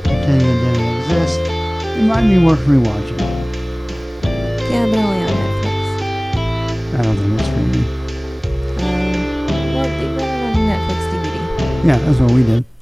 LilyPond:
<<
  \new Staff \with { instrumentName = "Overdriven electric guitar" } { \time 12/8 \key a \minor \tempo 4. = 57 d''8 c''8 a'8 c''8 a'8 g'8 f'8 r2 r8 | d''8 c''8 a'8 c''8 a'8 g'8 e'8 r2 r8 | r8 d'4 e'4 g'8 a'2. | }
  \new Staff \with { instrumentName = "Tonewheel organ" } { \time 12/8 \key a \minor <d' f' a' c''>1. | <cis f' gis' bes'>8 <c' e' g' a'>1~ <c' e' g' a'>4. | <f' gis' bes' cis''>8 <e' g' a' c''>1~ <e' g' a' c''>4. | }
  \new Staff \with { instrumentName = "Clean electric guitar" } { \time 12/8 \key a \minor <d a c' f'>8 r4 <d a c' f'>8 r2 r8 <d a c' f'>8 r4 | <a, g c' e'>8 r4 <a, g c' e'>8 r2 r8 <a, g c' e'>8 r4 | r4. <a, g c' e'>8 r2 r8 <a, g c' e'>8 r4 | }
  \new Staff \with { instrumentName = "Fingered electric bass" } { \clef bass \time 12/8 \key a \minor f,4. e,4. c,4. b,,4. | a,,4. g,,4. a,,4. cis,4. | c,4. d,4. e,4. c,4. | }
  \new DrumStaff \with { instrumentName = "Drums" } \drummode { \time 12/8 <bd cymr>8 cymr8 <cymr sn>8 <cymr sn>8 cymr8 cymr8 <bd cymr>8 cymr8 cymr8 <cymr sn>8 cymr8 <cymr sn>8 | <bd cymr>8 cymr8 cymr8 <cymr sn>8 cymr8 cymr8 <bd cymr>8 cymr8 cymr8 <cymr sn>8 cymr8 cymr8 | <bd cymr>8 cymr8 <cymr sn>8 <cymr sn>8 cymr8 cymr8 <bd cymr>8 cymr8 cymr8 <cymr sn>8 cymr8 <cymr sn>8 | }
>>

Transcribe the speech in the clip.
pretending it didn't exist, it might be worth rewatching. Yeah, but only on Netflix. I don't think it's streaming. Oh, well, they ran it on Netflix DVD. Yeah, that's what we did.